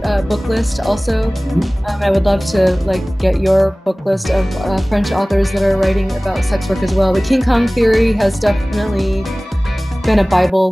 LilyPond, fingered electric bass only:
\new Staff \with { instrumentName = "Fingered electric bass" } { \clef bass \time 4/4 \key g \major \tempo 4 = 114 c,8. c,8. g,,16 r8 c,8. c,16 r16 d,16 r16 | d,8. d,8. a,,16 r8 d,8. r4 | g,,8. g,,8. d,16 r8 g,,8. g,,16 r16 g,,16 r16 | g,,8. g,,8. d,16 r8 g,,8. g,,16 r16 g,,16 r16 |
c,8. c,8. g,,16 r8 c,8. c,16 r16 d,16 r16 | }